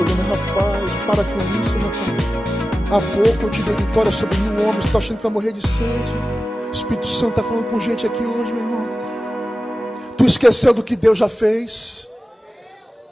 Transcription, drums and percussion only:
0.06 kick, snare, open hi-hat, high bongo, cabasa, shaker
0.21 closed hi-hat, cabasa
0.33 open hi-hat, high bongo, cabasa, shaker
0.48 closed hi-hat, cabasa, shaker
0.60 kick, closed hi-hat, cabasa, shaker
0.74 high bongo, cabasa
0.86 open hi-hat, cabasa, shaker
1.01 closed hi-hat, high bongo, cabasa, shaker
1.13 kick, snare, closed hi-hat, cabasa, shaker
1.28 closed hi-hat, cabasa
1.39 open hi-hat, high bongo, cabasa, shaker
1.54 closed hi-hat, cabasa, shaker
1.66 kick, closed hi-hat, high bongo, cabasa, shaker
1.81 closed hi-hat, cabasa
1.93 open hi-hat, cabasa, shaker
2.07 closed hi-hat, high bongo, high conga, cabasa, shaker
2.19 kick, snare, closed hi-hat, cabasa, shaker
2.33 closed hi-hat, high bongo, cabasa
2.46 open hi-hat, cabasa, shaker
2.60 closed hi-hat, cabasa, shaker
2.72 kick, closed hi-hat, high bongo, cabasa, shaker
2.86 closed hi-hat, cabasa
2.99 open hi-hat, high bongo, cabasa, shaker
3.13 closed hi-hat, high conga, cabasa, shaker
3.25 kick, snare, closed hi-hat, cabasa, shaker
3.40 closed hi-hat, high bongo, low conga, cabasa
3.52 open hi-hat, cabasa, shaker
3.66 closed hi-hat, high bongo, cabasa, shaker
3.78 kick, closed hi-hat, cabasa, shaker
3.93 closed hi-hat, cabasa
4.04 open hi-hat, high bongo, high conga, cabasa, shaker
4.20 closed hi-hat, high conga, cabasa, shaker
4.31 kick, snare, open hi-hat, high bongo, cabasa, shaker
4.45 closed hi-hat, cabasa
4.58 open hi-hat, cabasa, shaker
4.73 closed hi-hat, high bongo, cabasa, shaker
4.84 kick, snare
5.64 kick, crash

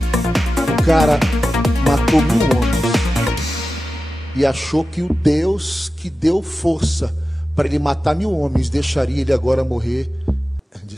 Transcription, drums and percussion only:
0.03 closed hi-hat, shaker
0.14 cross-stick, open hi-hat, shaker
0.24 closed hi-hat, shaker
0.35 kick, snare, closed hi-hat, ride, shaker
0.46 closed hi-hat, shaker
0.57 open hi-hat, shaker
0.68 closed hi-hat, shaker
0.78 kick, closed hi-hat, ride, shaker
0.89 closed hi-hat, shaker
1.00 open hi-hat, shaker
1.11 snare, closed hi-hat, shaker
1.21 kick, snare, closed hi-hat, ride, shaker
1.32 closed hi-hat, shaker
1.43 cross-stick, open hi-hat, shaker
1.54 closed hi-hat, shaker
1.65 kick, closed hi-hat, ride, shaker
1.76 closed hi-hat, shaker
1.86 kick, cross-stick, open hi-hat, shaker
1.97 closed hi-hat, shaker
2.08 kick, snare, closed hi-hat, ride, shaker
2.19 closed hi-hat, shaker
2.30 open hi-hat, shaker
2.40 closed hi-hat, shaker
2.51 kick, cross-stick, closed hi-hat, ride, shaker
2.62 snare, closed hi-hat, shaker
2.73 open hi-hat, shaker
2.83 shaker
2.94 kick, snare, closed hi-hat, ride, shaker
3.05 closed hi-hat, shaker
3.16 open hi-hat, shaker
3.27 cross-stick, closed hi-hat, shaker
3.37 crash

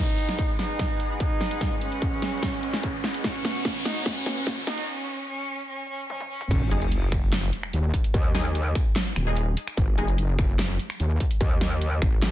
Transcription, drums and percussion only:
0.18 closed hi-hat
0.29 snare, closed hi-hat
0.39 kick, closed hi-hat
0.59 snare, closed hi-hat
0.79 kick, snare, closed hi-hat
1.00 closed hi-hat
1.20 kick, closed hi-hat
1.41 snare
1.51 closed hi-hat
1.61 kick, snare, closed hi-hat
1.81 closed hi-hat
1.92 closed hi-hat
2.02 kick, closed hi-hat
2.22 snare, closed hi-hat
2.43 kick, snare, closed hi-hat
2.63 closed hi-hat
2.73 snare
2.83 kick, closed hi-hat
3.04 snare
3.14 closed hi-hat
3.24 kick, snare, closed hi-hat
3.45 snare, closed hi-hat
3.55 closed hi-hat
3.65 kick, snare, closed hi-hat
3.85 snare, closed hi-hat
4.06 kick, snare, closed hi-hat
4.26 snare, closed hi-hat
4.47 kick, snare, closed hi-hat
4.67 snare
4.78 closed hi-hat
6.10 high tom
6.20 high tom
6.41 mid tom
6.51 kick, closed hi-hat, crash
6.71 closed hi-hat
6.82 closed hi-hat
6.92 closed hi-hat
7.12 finger snap, kick, open hi-hat
7.33 snare, clap, closed hi-hat
7.53 closed hi-hat
7.63 finger snap
7.73 closed hi-hat
7.94 kick, open hi-hat
8.04 closed hi-hat
8.14 kick, closed hi-hat
8.35 snare, closed hi-hat
8.45 closed hi-hat
8.55 closed hi-hat
8.75 finger snap, kick, open hi-hat
8.96 snare, clap, closed hi-hat
9.16 finger snap, closed hi-hat
9.37 closed hi-hat
9.57 open hi-hat
9.68 finger snap, closed hi-hat
9.77 kick, closed hi-hat
9.98 closed hi-hat
10.08 closed hi-hat
10.18 closed hi-hat
10.39 finger snap, kick, open hi-hat
10.59 snare, clap, closed hi-hat
10.79 closed hi-hat
10.90 finger snap
11.00 closed hi-hat
11.20 kick, open hi-hat
11.31 closed hi-hat
11.41 kick, closed hi-hat
11.61 snare, closed hi-hat
11.72 closed hi-hat
11.81 closed hi-hat
12.02 finger snap, kick, open hi-hat
12.22 snare, clap, closed hi-hat

